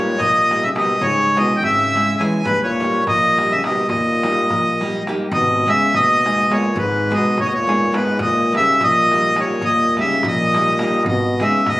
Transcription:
Already playing: french horn A#2, nylon-string guitar G3 A#3 D#4 G4, accordion C#5
0.18 upright bass A#1, french horn A#2, accordion D#5, darbuka dum
0.36 darbuka tek
0.50 nylon-string guitar G3 A#3 D#4 G4, darbuka tek
0.63 french horn C#3, accordion E5
0.75 french horn B2, nylon-string guitar G3 A#3 D#4 G4, accordion D#5, darbuka tek
0.89 darbuka tek
1.01 upright bass C#2, french horn G#2, accordion C#5, darbuka dum
1.36 french horn B2, nylon-string guitar G#3 C#4 E4 G#4, accordion D#5, darbuka tek
1.57 french horn D#3, accordion G5
1.63 upright bass G#1, french horn C#3, accordion E5, darbuka dum
1.80 darbuka tek
1.94 nylon-string guitar G#3 C#4 E4 G#4, darbuka tek
2.19 french horn E3, nylon-string guitar G#3 C#4 E4 G#4, accordion G#5, darbuka tek
2.33 darbuka tek
2.45 upright bass D#2, french horn G2, accordion B4, darbuka dum
2.62 french horn A#2, accordion C#5
2.80 nylon-string guitar G3 A#3 D#4 G4, darbuka tek
3.07 upright bass A#1, french horn A#2, accordion D#5, darbuka dum
3.23 darbuka tek
3.38 nylon-string guitar G3 A#3 D#4 G4, darbuka tek
3.51 french horn C#3, accordion E5
3.63 french horn B2, nylon-string guitar G3 A#3 D#4 G4, accordion D#5, darbuka tek
3.77 darbuka tek
3.88 upright bass D#2, french horn A#2, accordion D#5, darbuka dum
4.07 darbuka tek
4.23 nylon-string guitar G3 A#3 D#4 G4, darbuka tek
4.37 darbuka tek
4.50 upright bass A#1, darbuka dum
4.66 darbuka tek
4.81 nylon-string guitar G3 A#3 D#4 G4, darbuka tek
4.94 darbuka tek
5.07 nylon-string guitar G3 A#3 D#4 G4, darbuka tek
5.20 darbuka tek
5.31 upright bass G#1, french horn B2, accordion D#5, darbuka dum
5.66 french horn C#3, nylon-string guitar G#3 B3 D#4 G#4, accordion E5, darbuka tek
5.82 darbuka tek
5.94 upright bass D#2, french horn B2, accordion D#5, darbuka dum
6.10 darbuka tek
6.24 nylon-string guitar G#3 B3 D#4 G#4, darbuka tek
6.39 darbuka tek
6.50 french horn A#2, nylon-string guitar G#3 B3 D#4 G#4, accordion C#5, darbuka tek
6.76 upright bass G#1, french horn G#2, accordion B4, darbuka dum
7.10 french horn B2, nylon-string guitar G#3 B3 D#4 G#4, accordion D#5, darbuka tek
7.26 darbuka tek
7.37 upright bass D#2, accordion C#5, darbuka dum
7.41 french horn G#2
7.46 french horn B2, accordion D#5
7.54 french horn A#2, accordion C#5, darbuka tek
7.67 nylon-string guitar G#3 B3 D#4 G#4, darbuka tek
7.82 darbuka tek
7.92 nylon-string guitar G#3 B3 D#4 G#4, accordion B4, darbuka tek
7.97 french horn G#2
8.19 upright bass D#2, french horn A#2, accordion D#5, darbuka dum
8.52 nylon-string guitar G3 A#3 D#4 G4, darbuka tek
8.56 french horn C#3, accordion E5
8.68 darbuka tek
8.81 upright bass A#1, french horn A#2, accordion D#5, darbuka dum
9.11 nylon-string guitar G3 A#3 D#4 G4, darbuka tek
9.24 darbuka tek
9.36 nylon-string guitar G3 A#3 D#4 G4, darbuka tek
9.40 french horn A#2, accordion C#5
9.61 upright bass D#2, french horn A#2, accordion D#5, darbuka dum
9.97 french horn C#3, nylon-string guitar G3 A#3 D#4 G4, accordion E5, darbuka tek
10.10 darbuka tek
10.23 upright bass A#1, darbuka dum
10.27 french horn A#2, accordion D#5
10.39 darbuka tek
10.55 nylon-string guitar G3 A#3 D#4 G4, darbuka tek
10.67 darbuka tek
10.79 nylon-string guitar G3 A#3 D#4 G4, darbuka tek
10.92 darbuka tek
11.04 upright bass G#1, french horn B2, accordion D#5, darbuka dum
11.40 french horn C#3, nylon-string guitar G#3 B3 D#4 G#4, accordion E5, darbuka tek
11.53 darbuka tek
11.66 upright bass D#2, french horn B2, accordion D#5, darbuka dum

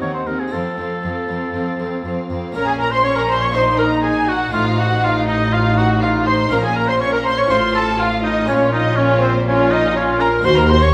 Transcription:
Already playing: harpsichord C4 D#4
0.01 cello section D#2, harpsichord D#2, viola section C4, violin section D#4 F#5, oboe C#5
0.14 oboe C5
0.27 cello section D#2, harpsichord D#2, viola section C4, violin section D#4 F#5, oboe A#4
0.40 oboe G#4
0.48 harpsichord C4, viola section C4
0.52 harpsichord F2, cello section F2, violin section C4 F5, oboe A4
0.78 cello section F2, harpsichord F2, viola section C4, violin section C4 F5
1.03 cello section F2, harpsichord F2, viola section C4, violin section C4 F5
1.28 cello section F2, harpsichord F2, viola section C4, violin section C4 F5
1.53 cello section F2, harpsichord F2, viola section C4, violin section C4 F5
1.78 cello section F2, harpsichord F2, viola section C4, violin section C4 F5
2.04 cello section F2, harpsichord F2, viola section C4, violin section C4 F5
2.30 cello section F2, harpsichord F2, violin section C4 F5, viola section C4
2.52 double bass section A#1, cello section A#2, harpsichord A#2 A#3 C#4, viola section C#4, oboe A#4, violin section A#4 A#5
2.67 oboe G#4, violin section G#4 G#5
2.79 oboe A#4, violin section A#4 A#5
2.91 oboe C5, violin section C5 C6
3.04 viola section C#4, oboe C#5, violin section C#5 C#6
3.16 oboe A#4, violin section A#4 A#5
3.30 oboe C5, violin section C5 C6
3.42 oboe C#5, violin section C#5 C#6
3.52 harpsichord A#3 D#4, viola section D#4, violin section C5 C6, oboe C5
3.78 violin section A#4 A#5, oboe A#4
4.03 oboe G#4, violin section G#4 G#5
4.28 violin section F#4 F#5, oboe F#4
4.50 double bass section A1, cello section A2, harpsichord A2 C4 D#4, viola section D#4, violin section F4 F5, oboe F4
4.78 violin section F#4 F#5, oboe F#4
5.03 viola section D#4, violin section F4 F5, oboe F4
5.27 violin section D#4 D#5, oboe D#4
5.52 viola section D#4, violin section F4 F5, oboe F4
5.77 violin section F#4 F#5, oboe F#4
6.01 viola section D#4, violin section F4 F5, oboe F4
6.27 oboe C5, violin section C5 C6
6.49 double bass section A#1, cello section A#2, harpsichord A#2 C#4 F4, viola section C#4, violin section A#4 A#5, oboe A#4
6.64 violin section G#4 G#5, oboe G#4
6.76 oboe A#4, violin section A#4 A#5
6.89 violin section C5 C6, oboe C5
7.00 viola section C#4, violin section C#5 C#6, oboe C#5
7.13 oboe A#4, violin section A#4 A#5
7.25 oboe C5, violin section C5 C6
7.37 oboe C#5, violin section C#5 C#6
7.48 double bass section A1, cello section A2, harpsichord A2 C4 F4, viola section F4, oboe C5, violin section C5 C6
7.74 violin section A4 A5, oboe A4
7.99 viola section F4, violin section F4 F5, oboe F4
8.23 oboe D#4, violin section D#4 D#5
8.45 double bass section A#1, cello section A#2, harpsichord A#2 A#3 F4, oboe C#4, violin section C#4 C#5, viola section F4
8.72 oboe D#4, violin section D#4 D#5
8.97 oboe C#4, violin section C#4 C#5, viola section F4
9.22 violin section C4 C5, oboe C4
9.46 violin section C#4 C#5, oboe C#4, viola section F4
9.71 oboe D#4, violin section D#4 D#5
9.95 oboe C#4, violin section C#4 C#5, viola section F4
10.20 oboe A#4, violin section A#4 A#5
10.40 harpsichord G#3 C4 F#4
10.45 double bass section D#2, harpsichord D#2, cello section D#2, viola section F#4, oboe C5, violin section C5 C6
10.57 oboe A#4, violin section A#4 A#5
10.69 viola section F#4, oboe C5, violin section C5 C6
10.82 oboe C#5, violin section C#5 C#6

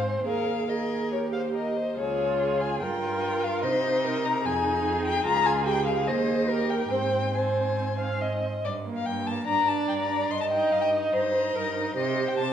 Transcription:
Already playing: cello G#2, viola C4, violin C5
0.26 cello D#2, viola G#4, violin A#4 F5
0.69 viola G#4, violin A#4 D#5
1.12 viola G4, violin C#5
1.33 violin C5 F5
1.55 violin A#4 D#5
1.76 violin C5
1.97 cello C#2, viola F4, violin G#4 C#5
2.40 violin G#4
2.61 violin G#5
2.82 cello G2, viola F4, violin A#4 G5
3.44 violin F5
3.63 cello C3, viola D#4, violin C5 D#5
4.05 violin A#4
4.25 violin A#5
4.44 cello F2, viola D#4, violin G#4 G#5
5.06 violin G5
5.26 cello C#2, viola F4, violin A#5
5.46 violin G#5
5.65 viola G4, violin G5
5.86 violin F5
6.07 cello D#2, viola G#4, violin C5 D#5
6.49 viola G4, violin A#4
6.70 violin G5
6.91 cello G#2, viola C4, violin C5 G5
7.34 viola C4, violin C5 G#5
8.00 violin F5
8.21 violin D#5
8.64 cello G2, violin D5
8.85 viola A#3
8.96 violin F5
9.06 cello G2, violin G5
9.27 viola A#3, violin A5
9.47 cello G2, viola D4, violin D5 A#5
9.68 viola D4, violin A5
9.89 cello G2, violin G5
9.99 violin A#5
10.10 viola D4
10.31 cello G2, violin D#5 C6
10.41 violin A5
10.51 viola D#4, violin G5
10.72 cello G2, violin F5
10.81 violin G5
10.93 viola D#4
11.13 cello G2, violin C5 D#5
11.34 viola D#4
11.55 cello G2, violin A#4
11.76 viola D#4
11.96 cello C3, viola G4, violin C5 D#5
12.17 viola G4
12.28 violin G5
12.39 cello C3, violin A5

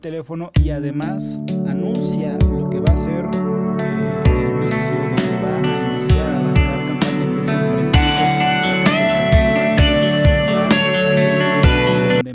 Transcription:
0.56 ambient pad D3 A3 F#4 A4, clean electric guitar D3 D4, kick, closed hi-hat
1.02 clean electric guitar A3, closed hi-hat
1.48 clean electric guitar F#3, closed hi-hat
1.94 clean electric guitar D4, closed hi-hat
2.41 clean electric guitar F#3, kick, closed hi-hat
2.87 clean electric guitar D4, kick, closed hi-hat
3.33 clean electric guitar F#3, closed hi-hat
3.79 clean electric guitar A3, closed hi-hat
4.25 clean electric guitar B2 D4, ambient pad B3, kick, closed hi-hat
4.71 clean electric guitar A3, closed hi-hat
5.17 clean electric guitar F#3, snare, closed hi-hat
5.64 clean electric guitar D4, closed hi-hat
6.10 clean electric guitar F#3, ambient pad E4, kick, closed hi-hat
6.56 clean electric guitar D4, kick, closed hi-hat
7.02 clean electric guitar F#3, snare, closed hi-hat
7.48 clean electric guitar A3, closed hi-hat
7.93 clean electric guitar D3 D4, ambient pad D3 A3 F#4 A4, electric slide guitar F#5, kick, crash, ride
8.17 clean electric guitar F#3
8.40 clean electric guitar D4
8.63 clean electric guitar F#3
8.86 clean electric guitar D4, electric slide guitar E5, snare, ride, tambourine
9.10 clean electric guitar F#3
9.32 clean electric guitar A3, kick
9.56 clean electric guitar D4
9.78 clean electric guitar D3 D4, electric slide guitar D5, kick, ride
10.02 clean electric guitar F#3
10.25 clean electric guitar D4, kick
10.48 clean electric guitar F#3
10.71 clean electric guitar D4, electric slide guitar C#5, snare, ride, tambourine
10.94 clean electric guitar F#3
11.17 clean electric guitar A3
11.40 clean electric guitar D4
11.63 clean electric guitar B2 D4, ambient pad B3, electric slide guitar B4, kick, ride
11.87 clean electric guitar F#3
12.10 clean electric guitar D4

